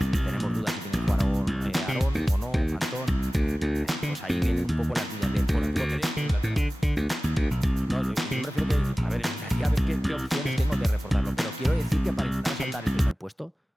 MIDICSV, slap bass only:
0, 0, Header, 1, 3, 480
1, 0, Start_track
1, 0, Key_signature, -3, "minor"
1, 0, Tempo, 535714
1, 1079, Time_signature, 4, 2, 24, 8
1, 11748, End_track
2, 0, Start_track
2, 0, Title_t, "Slap bass"
2, 0, Program_c, 0, 36
2, 3, Note_on_c, 0, 36, 82
2, 90, Note_off_c, 0, 36, 0
2, 119, Note_on_c, 0, 36, 89
2, 356, Note_off_c, 0, 36, 0
2, 356, Note_on_c, 0, 34, 90
2, 538, Note_off_c, 0, 34, 0
2, 837, Note_on_c, 0, 34, 97
2, 1019, Note_off_c, 0, 34, 0
2, 1078, Note_on_c, 0, 36, 97
2, 1260, Note_off_c, 0, 36, 0
2, 1317, Note_on_c, 0, 36, 79
2, 1499, Note_off_c, 0, 36, 0
2, 1685, Note_on_c, 0, 48, 82
2, 1771, Note_off_c, 0, 48, 0
2, 1926, Note_on_c, 0, 39, 91
2, 2012, Note_off_c, 0, 39, 0
2, 2276, Note_on_c, 0, 39, 73
2, 2458, Note_off_c, 0, 39, 0
2, 2761, Note_on_c, 0, 36, 91
2, 2942, Note_off_c, 0, 36, 0
2, 2999, Note_on_c, 0, 38, 98
2, 3180, Note_off_c, 0, 38, 0
2, 3240, Note_on_c, 0, 38, 88
2, 3421, Note_off_c, 0, 38, 0
2, 3608, Note_on_c, 0, 50, 78
2, 3693, Note_off_c, 0, 50, 0
2, 3847, Note_on_c, 0, 41, 90
2, 3932, Note_off_c, 0, 41, 0
2, 3960, Note_on_c, 0, 41, 89
2, 4141, Note_off_c, 0, 41, 0
2, 4200, Note_on_c, 0, 39, 84
2, 4381, Note_off_c, 0, 39, 0
2, 4682, Note_on_c, 0, 36, 85
2, 4862, Note_off_c, 0, 36, 0
2, 4920, Note_on_c, 0, 38, 90
2, 5101, Note_off_c, 0, 38, 0
2, 5159, Note_on_c, 0, 38, 81
2, 5341, Note_off_c, 0, 38, 0
2, 5526, Note_on_c, 0, 50, 75
2, 5611, Note_off_c, 0, 50, 0
2, 5766, Note_on_c, 0, 45, 87
2, 5851, Note_off_c, 0, 45, 0
2, 5879, Note_on_c, 0, 50, 112
2, 5975, Note_off_c, 0, 50, 0
2, 6118, Note_on_c, 0, 50, 80
2, 6214, Note_off_c, 0, 50, 0
2, 6243, Note_on_c, 0, 38, 89
2, 6330, Note_off_c, 0, 38, 0
2, 6486, Note_on_c, 0, 39, 91
2, 6571, Note_off_c, 0, 39, 0
2, 6602, Note_on_c, 0, 38, 99
2, 6697, Note_off_c, 0, 38, 0
2, 6725, Note_on_c, 0, 35, 76
2, 6811, Note_off_c, 0, 35, 0
2, 6839, Note_on_c, 0, 36, 109
2, 7021, Note_off_c, 0, 36, 0
2, 7077, Note_on_c, 0, 36, 93
2, 7259, Note_off_c, 0, 36, 0
2, 7446, Note_on_c, 0, 48, 83
2, 7532, Note_off_c, 0, 48, 0
2, 7687, Note_on_c, 0, 36, 88
2, 7772, Note_off_c, 0, 36, 0
2, 7800, Note_on_c, 0, 36, 86
2, 7981, Note_off_c, 0, 36, 0
2, 8040, Note_on_c, 0, 34, 75
2, 8221, Note_off_c, 0, 34, 0
2, 8518, Note_on_c, 0, 34, 96
2, 8700, Note_off_c, 0, 34, 0
2, 8757, Note_on_c, 0, 36, 98
2, 8939, Note_off_c, 0, 36, 0
2, 8998, Note_on_c, 0, 36, 83
2, 9180, Note_off_c, 0, 36, 0
2, 9366, Note_on_c, 0, 48, 80
2, 9451, Note_off_c, 0, 48, 0
2, 9604, Note_on_c, 0, 36, 89
2, 9690, Note_off_c, 0, 36, 0
2, 9956, Note_on_c, 0, 36, 82
2, 10139, Note_off_c, 0, 36, 0
2, 10441, Note_on_c, 0, 34, 96
2, 10622, Note_off_c, 0, 34, 0
2, 10678, Note_on_c, 0, 36, 103
2, 10860, Note_off_c, 0, 36, 0
2, 10918, Note_on_c, 0, 36, 90
2, 11100, Note_off_c, 0, 36, 0
2, 11286, Note_on_c, 0, 48, 88
2, 11371, Note_off_c, 0, 48, 0
2, 11526, Note_on_c, 0, 36, 100
2, 11611, Note_off_c, 0, 36, 0
2, 11639, Note_on_c, 0, 36, 81
2, 11748, Note_off_c, 0, 36, 0
2, 11748, End_track
3, 0, Start_track
3, 0, Title_t, "Muted slap bass strokes"
3, 3482, Note_on_c, 9, 29, 45
3, 3571, Note_off_c, 9, 29, 0
3, 5400, Note_on_c, 9, 29, 48
3, 5489, Note_off_c, 9, 29, 0
3, 7320, Note_on_c, 9, 29, 44
3, 7410, Note_off_c, 9, 29, 0
3, 9241, Note_on_c, 9, 29, 46
3, 9331, Note_off_c, 9, 29, 0
3, 11159, Note_on_c, 9, 29, 47
3, 11249, Note_off_c, 9, 29, 0
3, 11748, End_track
0, 0, End_of_file